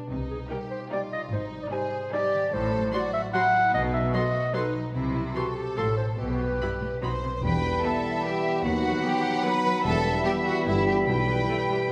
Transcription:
Already playing: B2 G3 B3 D4 G4
0.10 C2 C3 D#4
0.30 G3 G#4
0.50 G3 D#4 G4 A#4 G5
0.71 G4 C5
0.91 G3 D#4 F4 D5 G5
1.12 C4 D#5
1.32 G#1 G#2 D#4 C5
1.52 G3
1.63 D5
1.72 G3 C4 D#4 G#4 C5 G#5
1.92 C5
2.11 G3 D#4 G4 D5 G#5
2.33 D#3
2.53 A1 A2 A4 C5
2.73 F#3
2.93 F#3 C4 F#4 D5 C6
3.13 C5 E5
3.33 F#3 E4 F#4 F#5 C6
3.54 A3
3.73 B1 B2 D#4 D#5
3.93 A3 E5
4.14 F#3 C4 F#4 A4 D#5 C6
4.34 C5
4.54 F#3 A3 D#4 A4 B4 C6
4.74 F#3
4.95 C2 C3 E4
5.14 C4 E4
5.34 E3 F#4 G4 A4 C5 C6
5.55 G4
5.76 A1 A2 F3 A4 C6
5.97 C4 C5
6.18 B1 B2 G4 B4
6.40 G3
6.61 G2 G3 E4 B5
6.81 A2 B4
7.02 B1 B2 F#3 D#4 C5 B5 C6
7.23 C3 D#4 B4
7.36 C5
7.44 E1 E2 E3 G3 B3 E4 B4 G5 B5
7.65 G3
7.83 G3 B3 G4 A4 E5 A5
8.05 G3
8.24 G3 B3 G4 G5
8.46 G3
8.64 D#2 D#3 F#3 D#4 F#4 F#5
8.86 F#3
9.05 F#3 B3 F#4 G4 G5
9.26 F#3
9.45 F#3 B3 B4 B5
9.66 F#3
9.84 E1 E2 E3 G3 B3 E4 A4 E5 A5 B5
10.06 G3
10.25 G3 B3 G4 G5
10.45 G3 F#4 F#5
10.66 G1 G2 G3 B3 E4 E5
10.87 E4 G4 B4 G5
11.07 B1 B2 E4 B4 G5 B5
11.30 B3
11.50 A3 B4
11.71 G3 B3

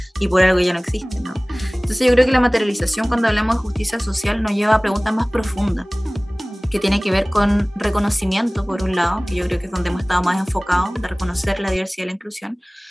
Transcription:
Already playing: G4
0.15 C2, closed hi-hat, high woodblock, shaker
0.30 shaker
0.39 kick, shaker
0.53 C2, cowbell, claves
0.64 closed hi-hat, shaker
0.77 shaker
0.87 kick, shaker
1.01 mid tom
1.11 C2, closed hi-hat, shaker
1.25 high woodblock, shaker
1.35 kick, cowbell, claves, shaker
1.49 C2, mid tom, high woodblock
1.60 C2, closed hi-hat, shaker
1.73 C2 F4, shaker
1.83 F4, kick, shaker
2.07 C2, closed hi-hat, high woodblock, shaker
2.21 mid tom, cowbell, claves, shaker
2.31 kick, shaker
2.45 C2
2.56 closed hi-hat, mid tom, shaker
2.69 D#4, shaker
2.80 kick
2.93 high woodblock
3.04 C2, closed hi-hat, mid tom, cowbell, claves, shaker
3.17 high woodblock, shaker
3.28 kick, shaker
3.41 C2
3.51 C2, closed hi-hat, shaker
3.65 C2, shaker
3.76 kick, shaker
3.90 cowbell, claves
4.00 C2, closed hi-hat, high woodblock, shaker
4.14 shaker
4.24 kick, shaker
4.37 C2
4.48 closed hi-hat, shaker
4.62 shaker
4.72 kick, cowbell, claves, shaker
4.85 mid tom
4.95 C2, closed hi-hat, shaker
5.09 high woodblock, shaker
5.19 kick, shaker
5.33 C2, mid tom, high woodblock
5.43 C2, closed hi-hat, shaker
5.57 C2, cowbell, claves, shaker
5.68 kick, shaker
5.92 C2, closed hi-hat, high woodblock, shaker
6.05 mid tom, shaker
6.15 kick, shaker
6.29 C2
6.40 closed hi-hat, mid tom, cowbell, claves, shaker
6.54 shaker
6.63 kick, shaker
6.77 high woodblock
6.88 C2, closed hi-hat, mid tom, shaker
7.01 high woodblock, shaker
7.12 kick, shaker
7.25 D#2, cowbell, claves
7.35 G1, closed hi-hat, shaker
7.49 C2, shaker
7.59 kick, shaker
7.84 C2, closed hi-hat, high woodblock, shaker
7.98 shaker
8.08 kick
8.21 C2, cowbell, claves
8.31 closed hi-hat, shaker
8.46 shaker
8.56 kick, shaker
8.69 mid tom
8.79 C2, closed hi-hat, shaker
8.93 high woodblock, shaker
9.04 kick, cross-stick, cowbell, claves, shaker
9.17 C2, mid tom, high woodblock
9.27 C2, closed hi-hat, shaker
9.41 C2 F4, shaker
9.51 F4, kick, shaker
9.75 C2, closed hi-hat, high woodblock, shaker
9.90 mid tom, cowbell, claves, shaker
10.00 kick, shaker
10.13 C2
10.24 closed hi-hat, mid tom, shaker
10.38 shaker
10.47 kick, shaker
10.62 high woodblock
10.72 C2, closed hi-hat, mid tom, cowbell, claves, shaker
10.85 high woodblock, shaker
10.96 kick, cross-stick, shaker
11.09 C2
11.20 C2, closed hi-hat, shaker
11.33 C2, shaker
11.43 kick, shaker
11.57 cowbell, claves
11.68 C2, closed hi-hat, high woodblock, shaker

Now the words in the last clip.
y por algo ya no existe, ¿no? Entonces yo creo que la materialización cuando hablamos de justicia social nos lleva a preguntas más profundas que tiene que ver con reconocimiento, por un lado, que yo creo que es donde hemos estado más enfocados, de reconocer la diversidad y la inclusión